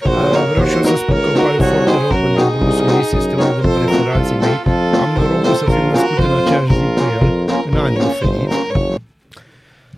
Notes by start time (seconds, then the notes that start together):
0.00 A#4
0.05 A#1 F#4 C5, kick
0.32 A#3 D#4 F#4 A#4 C#5, snare, hi-hat pedal
0.57 D#2 F#4 C5, kick
0.84 A#3 D#4 F#4 A#4, snare, hi-hat pedal
1.08 C#2 A#4 C#5, kick
1.35 A#3 D#4 F#4 A#4, snare, hi-hat pedal
1.59 C2 F#4 C#5, kick
1.86 C4 D#4 F#4 G#4 C5, snare, hi-hat pedal
2.10 F#2 F#4 A#4, kick, snare
2.35 C4 D#4 F#4 G#4, snare, hi-hat pedal
2.61 C2, kick
2.88 C4 D#4 F#4, snare, hi-hat pedal
3.12 F#2, kick
3.38 C4 D#4 F#4 A#4 C#5, snare, hi-hat pedal
3.60 C5
3.64 F2 A4, kick
3.87 A3 C4 F4 F#4 A#4
3.91 snare, hi-hat pedal
4.12 C2 F4 A4, kick
4.38 A3 C4 F4 A4, snare, hi-hat pedal
4.42 F4
4.65 F2 F4 A4, kick
4.92 A3 C4 F4, snare, hi-hat pedal
5.16 C2 A4 C5, kick
5.43 A3 C4 F4 A4 C5, snare, hi-hat pedal
5.67 A#1 F4 A#4, kick
5.94 A#3 C#4 F4 F#4 A#4, snare, hi-hat pedal
6.18 F2 C5, kick
6.22 F4
6.45 A#3 C#4 F4, snare, hi-hat pedal
6.68 A#1 A#4, kick
6.73 F4
6.97 A#3 C#4 F4, snare, hi-hat pedal
7.21 F2, kick
7.47 A#3 C#4 F4 A#4, snare, hi-hat pedal
7.69 A#1 A#4, kick
7.96 C#5, snare
8.00 A#3 C#4 F4
8.21 G1 C5, kick
8.47 A#3 C#4 F4 A#4, snare
8.70 C#5
8.75 F#1, kick
8.90 snare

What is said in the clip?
Uh, vreau și eu să spun că îmi pare foarte rău pentru Bruce Willis, este unul din preferații mei. Am norocul să fiu născut în aceeași zi cu el, în ani diferiți. Uh,